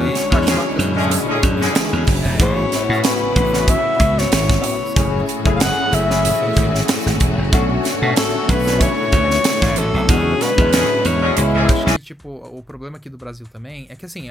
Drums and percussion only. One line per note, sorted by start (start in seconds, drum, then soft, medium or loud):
0.15 snare soft
0.15 closed hi-hat medium
0.32 kick medium
0.47 snare loud
0.47 closed hi-hat medium
0.80 closed hi-hat medium
1.11 closed hi-hat loud
1.43 kick medium
1.43 closed hi-hat medium
1.62 snare soft
1.75 snare loud
1.75 closed hi-hat loud
2.07 kick medium
2.07 open hi-hat medium
2.40 kick loud
2.40 closed hi-hat medium
2.72 snare soft
2.72 closed hi-hat medium
3.04 snare loud
3.04 closed hi-hat medium
3.36 kick medium
3.36 closed hi-hat medium
3.54 snare soft
3.68 kick medium
3.68 closed hi-hat medium
4.00 kick medium
4.00 closed hi-hat medium
4.18 snare soft
4.32 snare loud
4.32 closed hi-hat medium
4.50 kick medium
4.50 snare soft
4.64 closed hi-hat medium
4.96 kick loud
4.96 closed hi-hat medium
5.29 closed hi-hat medium
5.46 kick medium
5.60 snare loud
5.60 closed hi-hat medium
5.93 closed hi-hat medium
6.11 snare soft
6.25 closed hi-hat loud
6.57 kick medium
6.57 closed hi-hat medium
6.75 snare soft
6.88 snare loud
6.88 closed hi-hat loud
7.06 snare soft
7.20 kick medium
7.20 closed hi-hat medium
7.53 kick loud
7.53 closed hi-hat medium
7.85 snare soft
7.85 closed hi-hat medium
8.16 snare loud
8.16 closed hi-hat medium
8.49 kick loud
8.49 closed hi-hat medium
8.67 snare soft
8.81 kick medium
8.81 closed hi-hat medium
9.12 kick medium
9.12 closed hi-hat medium
9.31 snare soft
9.44 snare loud
9.44 closed hi-hat loud
9.62 kick loud
9.62 snare soft
9.76 closed hi-hat medium
10.09 kick loud
10.09 closed hi-hat medium
10.41 snare soft
10.41 closed hi-hat medium
10.58 kick medium
10.73 snare loud
10.73 closed hi-hat loud
11.05 closed hi-hat medium
11.37 closed hi-hat medium
11.69 kick medium
11.69 closed hi-hat medium
11.87 snare soft